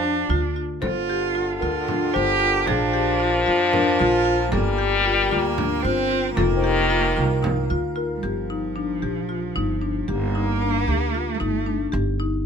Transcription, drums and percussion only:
0.82 frame drum soft
1.35 frame drum soft
1.88 frame drum soft
2.67 frame drum soft
3.20 frame drum soft
3.73 frame drum medium
4.52 frame drum medium
5.05 frame drum soft
5.58 frame drum medium
6.37 frame drum medium
7.44 frame drum medium

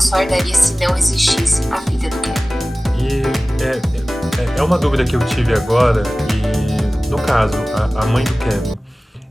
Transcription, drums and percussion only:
0.04 closed hi-hat soft
0.04 tambourine soft
0.04 high conga medium
0.15 snare soft
0.15 closed hi-hat medium
0.15 open hi-hat loud
0.29 closed hi-hat soft
0.29 tambourine medium
0.29 high conga medium
0.39 kick loud
0.39 snare loud
0.39 clap loud
0.39 closed hi-hat medium
0.39 tambourine medium
0.53 snare medium
0.53 closed hi-hat soft
0.53 tambourine soft
0.64 closed hi-hat medium
0.64 open hi-hat loud
0.78 closed hi-hat soft
0.78 tambourine medium
0.89 kick loud
0.89 closed hi-hat medium
0.89 tambourine medium
1.03 closed hi-hat soft
1.03 tambourine soft
1.13 closed hi-hat medium
1.13 open hi-hat loud
1.27 closed hi-hat soft
1.27 tambourine medium
1.38 kick loud
1.38 snare loud
1.38 clap loud
1.38 closed hi-hat medium
1.38 tambourine medium
1.52 closed hi-hat soft
1.52 tambourine soft
1.52 high conga medium
1.62 closed hi-hat medium
1.62 open hi-hat loud
1.77 closed hi-hat soft
1.77 tambourine medium
1.87 kick loud
1.87 closed hi-hat medium
1.87 tambourine medium
2.01 closed hi-hat soft
2.01 tambourine soft
2.01 high conga medium
2.11 snare medium
2.11 closed hi-hat medium
2.11 open hi-hat loud
2.26 clap soft
2.26 closed hi-hat soft
2.26 tambourine medium
2.26 high conga medium
2.36 kick loud
2.36 snare loud
2.36 clap loud
2.36 closed hi-hat medium
2.36 tambourine medium
2.50 snare medium
2.50 closed hi-hat soft
2.50 tambourine soft
2.61 closed hi-hat medium
2.61 open hi-hat loud
2.75 closed hi-hat soft
2.75 tambourine medium
2.85 kick loud
2.85 closed hi-hat medium
2.85 tambourine medium
3.00 closed hi-hat soft
3.00 tambourine soft
3.10 closed hi-hat medium
3.10 open hi-hat loud
3.24 closed hi-hat soft
3.24 tambourine medium
3.34 kick loud
3.34 snare loud
3.34 clap loud
3.34 closed hi-hat medium
3.34 tambourine medium
3.48 closed hi-hat soft
3.48 tambourine soft
3.48 high conga medium
3.59 closed hi-hat medium
3.59 open hi-hat loud
3.73 closed hi-hat soft
3.73 tambourine medium
3.83 kick loud
3.83 closed hi-hat medium
3.83 tambourine medium
3.98 closed hi-hat soft
3.98 tambourine soft
3.98 high conga medium
4.08 snare soft
4.08 closed hi-hat medium
4.08 open hi-hat loud
4.22 closed hi-hat soft
4.22 tambourine medium
4.22 high conga medium
4.32 kick loud
4.32 snare loud
4.32 clap loud
4.32 closed hi-hat medium
4.32 tambourine medium
4.47 snare medium
4.47 closed hi-hat soft
4.47 tambourine soft
4.57 closed hi-hat medium
4.57 open hi-hat loud
4.71 closed hi-hat soft
4.71 tambourine medium
4.82 kick loud
4.82 closed hi-hat medium
4.82 tambourine medium
4.96 closed hi-hat soft
4.96 tambourine soft
5.06 closed hi-hat medium
5.06 open hi-hat loud
5.20 closed hi-hat soft
5.20 tambourine medium
5.31 kick loud
5.31 snare loud
5.31 clap loud
5.31 closed hi-hat medium
5.31 tambourine medium
5.45 closed hi-hat soft
5.45 tambourine soft
5.45 high conga medium
5.56 closed hi-hat medium
5.56 open hi-hat loud
5.70 closed hi-hat soft
5.70 tambourine medium
5.80 kick loud
5.80 closed hi-hat medium
5.80 tambourine medium
5.94 closed hi-hat soft
5.94 tambourine soft
5.94 high conga medium
6.05 snare medium
6.05 closed hi-hat medium
6.05 open hi-hat loud
6.19 clap soft
6.19 closed hi-hat soft
6.19 tambourine medium
6.19 high conga medium
6.29 kick loud
6.29 snare loud
6.29 clap loud
6.29 closed hi-hat medium
6.29 tambourine medium
6.43 snare medium
6.43 closed hi-hat soft
6.43 tambourine soft
6.54 closed hi-hat medium
6.54 open hi-hat loud
6.54 high conga medium
6.68 closed hi-hat soft
6.68 tambourine medium
6.79 kick loud
6.79 closed hi-hat medium
6.79 tambourine medium
6.92 closed hi-hat soft
6.92 tambourine soft
7.03 closed hi-hat medium
7.03 open hi-hat loud
7.17 closed hi-hat soft
7.17 tambourine medium
7.28 kick loud
7.28 snare loud
7.28 clap loud
7.28 closed hi-hat medium
7.28 tambourine medium
7.42 closed hi-hat soft
7.42 tambourine soft
7.42 high conga medium
7.52 closed hi-hat medium
7.52 open hi-hat loud
7.67 closed hi-hat soft
7.67 tambourine medium
7.76 kick loud
7.76 closed hi-hat medium
7.76 tambourine medium
7.91 closed hi-hat soft
7.91 tambourine soft
7.91 high conga medium
8.02 snare soft
8.02 closed hi-hat medium
8.02 open hi-hat loud
8.16 closed hi-hat soft
8.16 tambourine medium
8.16 high conga medium
8.25 kick loud
8.25 snare loud
8.25 clap loud
8.25 closed hi-hat medium
8.25 tambourine medium
8.40 snare medium
8.40 closed hi-hat soft
8.40 tambourine soft
8.51 closed hi-hat medium
8.51 open hi-hat loud
8.65 closed hi-hat soft
8.65 tambourine medium

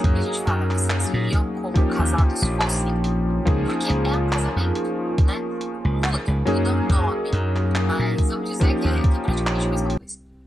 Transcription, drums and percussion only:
0.04 kick loud
0.04 closed hi-hat medium
0.47 closed hi-hat medium
0.71 clap soft
0.71 closed hi-hat soft
0.90 clap loud
0.90 closed hi-hat medium
1.33 kick medium
1.33 closed hi-hat medium
1.76 kick loud
1.76 closed hi-hat medium
2.18 kick loud
2.18 closed hi-hat medium
2.61 clap loud
2.61 closed hi-hat medium
3.04 closed hi-hat medium
3.47 kick loud
3.47 closed hi-hat medium
3.70 clap soft
3.90 closed hi-hat medium
4.13 closed hi-hat soft
4.32 clap loud
4.32 closed hi-hat medium
4.75 closed hi-hat medium
5.18 kick loud
5.18 closed hi-hat medium
5.61 closed hi-hat medium
6.04 clap loud
6.04 closed hi-hat medium
6.47 closed hi-hat medium
6.90 kick loud
6.90 closed hi-hat medium
7.33 closed hi-hat medium
7.56 clap soft
7.56 closed hi-hat soft
7.75 clap loud
7.75 closed hi-hat medium
8.18 kick medium
8.18 closed hi-hat medium
8.61 kick loud
8.61 closed hi-hat medium
9.04 kick loud
9.04 closed hi-hat medium
9.47 clap loud
9.47 closed hi-hat medium
9.90 closed hi-hat medium

